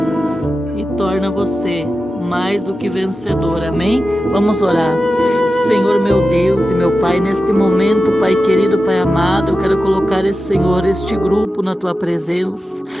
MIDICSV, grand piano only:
0, 0, Header, 1, 2, 480
1, 0, Start_track
1, 0, Key_signature, 0, "minor"
1, 0, Tempo, 969305
1, 211, Time_signature, 6, 3, 24, 8
1, 686, Tempo, 946372
1, 3566, Tempo, 988468
1, 5006, Tempo, 1083032
1, 5636, End_track
2, 0, Start_track
2, 0, Title_t, "Grand piano"
2, 0, Program_c, 0, 0
2, 0, Control_c, 0, 64, 127
2, 0, Note_on_c, 0, 57, 27
2, 0, Note_on_c, 0, 60, 26
2, 0, Note_on_c, 0, 64, 32
2, 190, Note_off_c, 0, 60, 0
2, 192, Note_off_c, 0, 57, 0
2, 192, Note_off_c, 0, 64, 0
2, 209, Note_on_c, 0, 38, 41
2, 219, Control_c, 0, 64, 0
2, 317, Control_c, 0, 64, 127
2, 442, Note_on_c, 0, 59, 31
2, 443, Note_off_c, 0, 38, 0
2, 444, Note_on_c, 0, 65, 35
2, 661, Note_off_c, 0, 59, 0
2, 662, Note_off_c, 0, 65, 0
2, 682, Note_on_c, 0, 59, 32
2, 686, Note_on_c, 0, 65, 32
2, 902, Note_off_c, 0, 59, 0
2, 903, Note_off_c, 0, 65, 0
2, 919, Note_on_c, 0, 59, 32
2, 923, Note_on_c, 0, 65, 33
2, 1141, Note_off_c, 0, 59, 0
2, 1144, Note_off_c, 0, 65, 0
2, 1168, Note_on_c, 0, 59, 30
2, 1169, Note_on_c, 0, 65, 34
2, 1389, Note_off_c, 0, 59, 0
2, 1389, Note_off_c, 0, 65, 0
2, 1409, Note_on_c, 0, 65, 31
2, 1410, Note_on_c, 0, 59, 30
2, 1630, Note_off_c, 0, 59, 0
2, 1630, Note_off_c, 0, 65, 0
2, 1649, Note_on_c, 0, 38, 44
2, 1658, Control_c, 0, 64, 0
2, 1741, Control_c, 0, 64, 127
2, 1882, Note_off_c, 0, 38, 0
2, 1887, Note_on_c, 0, 56, 31
2, 1888, Note_on_c, 0, 59, 33
2, 1892, Note_on_c, 0, 64, 40
2, 2109, Note_off_c, 0, 56, 0
2, 2109, Note_off_c, 0, 59, 0
2, 2111, Note_off_c, 0, 64, 0
2, 2133, Note_on_c, 0, 56, 34
2, 2138, Note_on_c, 0, 59, 38
2, 2138, Note_on_c, 0, 64, 38
2, 2353, Note_off_c, 0, 56, 0
2, 2355, Note_off_c, 0, 59, 0
2, 2355, Note_off_c, 0, 64, 0
2, 2372, Note_on_c, 0, 56, 35
2, 2374, Note_on_c, 0, 59, 36
2, 2377, Note_on_c, 0, 64, 41
2, 2591, Note_off_c, 0, 56, 0
2, 2592, Note_off_c, 0, 59, 0
2, 2594, Note_off_c, 0, 64, 0
2, 2614, Note_on_c, 0, 56, 32
2, 2614, Note_on_c, 0, 64, 33
2, 2616, Note_on_c, 0, 59, 34
2, 2827, Note_off_c, 0, 56, 0
2, 2827, Note_off_c, 0, 64, 0
2, 2828, Note_off_c, 0, 59, 0
2, 2843, Note_on_c, 0, 56, 30
2, 2848, Note_on_c, 0, 64, 34
2, 2851, Note_on_c, 0, 59, 33
2, 3060, Note_off_c, 0, 56, 0
2, 3062, Note_off_c, 0, 64, 0
2, 3064, Note_off_c, 0, 59, 0
2, 3077, Note_on_c, 0, 36, 47
2, 3090, Control_c, 0, 64, 0
2, 3163, Control_c, 0, 64, 127
2, 3314, Note_off_c, 0, 36, 0
2, 3320, Note_on_c, 0, 57, 32
2, 3322, Note_on_c, 0, 60, 33
2, 3327, Note_on_c, 0, 64, 37
2, 3545, Note_off_c, 0, 57, 0
2, 3547, Note_off_c, 0, 60, 0
2, 3549, Note_off_c, 0, 64, 0
2, 3572, Note_on_c, 0, 57, 37
2, 3575, Note_on_c, 0, 60, 33
2, 3577, Note_on_c, 0, 64, 40
2, 3784, Note_off_c, 0, 57, 0
2, 3786, Note_off_c, 0, 60, 0
2, 3787, Note_off_c, 0, 64, 0
2, 3798, Note_on_c, 0, 57, 35
2, 3803, Note_on_c, 0, 60, 37
2, 3805, Note_on_c, 0, 64, 42
2, 4020, Note_off_c, 0, 57, 0
2, 4023, Note_off_c, 0, 60, 0
2, 4024, Note_off_c, 0, 64, 0
2, 4052, Note_on_c, 0, 57, 34
2, 4052, Note_on_c, 0, 64, 37
2, 4053, Note_on_c, 0, 60, 37
2, 4272, Note_off_c, 0, 57, 0
2, 4272, Note_off_c, 0, 64, 0
2, 4273, Note_off_c, 0, 60, 0
2, 4286, Note_on_c, 0, 57, 31
2, 4289, Note_on_c, 0, 60, 33
2, 4292, Note_on_c, 0, 64, 35
2, 4510, Note_off_c, 0, 57, 0
2, 4511, Note_off_c, 0, 60, 0
2, 4512, Note_off_c, 0, 64, 0
2, 4526, Note_on_c, 0, 37, 49
2, 4539, Control_c, 0, 64, 0
2, 4618, Control_c, 0, 64, 127
2, 4753, Note_on_c, 0, 57, 33
2, 4755, Note_on_c, 0, 64, 38
2, 4758, Note_off_c, 0, 37, 0
2, 4980, Note_off_c, 0, 57, 0
2, 4981, Note_off_c, 0, 64, 0
2, 5000, Note_on_c, 0, 64, 37
2, 5002, Note_on_c, 0, 57, 37
2, 5216, Note_off_c, 0, 64, 0
2, 5217, Note_off_c, 0, 57, 0
2, 5233, Note_on_c, 0, 38, 49
2, 5244, Control_c, 0, 64, 0
2, 5338, Control_c, 0, 64, 127
2, 5472, Note_off_c, 0, 38, 0
2, 5477, Note_on_c, 0, 57, 30
2, 5479, Note_on_c, 0, 62, 30
2, 5636, Note_off_c, 0, 57, 0
2, 5636, Note_off_c, 0, 62, 0
2, 5636, End_track
0, 0, End_of_file